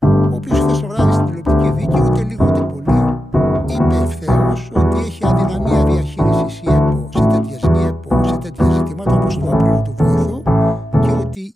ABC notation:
X:1
M:4/4
L:1/16
Q:1/4=127
K:G
V:1 name="Grand piano" clef=bass
[G,,,G,,D,A,B,G]2 z2 [D,,D,A,B,G]2 z2 [G,,,G,,D,A,B,G]2 z2 [D,,D,A,B,G]2 z/2 _A,,,/2 =A,,,/2 _B,,,/2 | [B,,,B,,^D,F,B,F]2 z2 [F,,,F,,D,F,B,F]2 z2 [B,,,B,,D,F,B,F]2 z2 [F,,,F,,D,F,B,F]2 z/2 ^C,,/2 =D,,/2 ^D,,/2 | [E,,E,G,B,F]2 z2 [B,,,B,,E,G,B,F]2 z2 [E,,E,G,B,F]2 z2 [B,,,B,,E,G,B,F]2 z/2 B,,,/2 C,,/2 ^C,,/2 | [D,,D,E,A,DF]2 z2 [A,,,A,,E,A,DF]2 z2 [D,,D,E,A,DF]2 z2 [A,,,A,,E,A,DF]2 z2 |
[E,,E,G,B,F]2 z2 [B,,,B,,E,G,B,F]2 z2 [E,,E,G,B,F]2 z2 [B,,,B,,E,G,B,F]2 z/2 F,,,/2 G,,,/2 _A,,,/2 | [A,,,A,,E,A,^CA]2 z2 [E,,,E,,E,A,CA]2 z2 [A,,,A,,E,A,CA]2 z2 [E,,,E,,E,A,CA]2 z2 |]
V:2 name="Double bass" clef=bass
G,,,2 z2 D,,2 z2 G,,,2 z2 D,,2 A,,,2 | B,,,2 z2 F,,,2 z2 B,,,2 z2 F,,,2 D,,2 | E,,2 z2 B,,,2 z2 E,,2 z2 B,,,2 C,,2 | D,,2 z2 A,,,2 z2 D,,2 z2 A,,,2 z2 |
E,,2 z2 B,,,2 z2 E,,2 z2 B,,,2 G,,,2 | A,,,2 z2 E,,,2 z2 A,,,2 z2 E,,,2 z2 |]